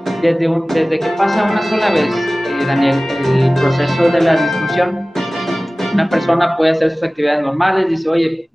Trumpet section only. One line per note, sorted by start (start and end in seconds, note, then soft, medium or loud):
1.02 1.10 F4 medium
1.02 1.09 A4 medium
1.19 1.49 A4 medium
1.19 1.48 C5 medium
1.50 2.10 C5 medium
1.50 2.09 E5 loud
2.12 2.43 A#4 medium
2.12 2.42 D5 loud
2.44 2.78 A4 medium
2.44 2.76 C5 medium
2.76 3.41 G4 medium
2.76 3.40 A#4 loud
3.56 3.73 A4 medium
3.56 3.71 C5 loud
3.72 4.18 C5 medium
3.72 4.17 E5 loud
4.20 4.81 C5 medium
4.20 4.80 G5 loud
5.17 5.24 F4 medium
5.17 5.24 A#4 loud
5.17 5.24 D5 loud
5.33 5.41 F4 loud
5.33 5.41 A#4 medium
5.33 5.41 D5 loud
5.49 5.56 F4 loud
5.49 5.56 A#4 loud
5.49 5.56 D5 medium
5.80 5.88 F4 medium
5.80 5.88 A#4 loud
5.80 5.88 D5 medium
6.12 6.27 A4 medium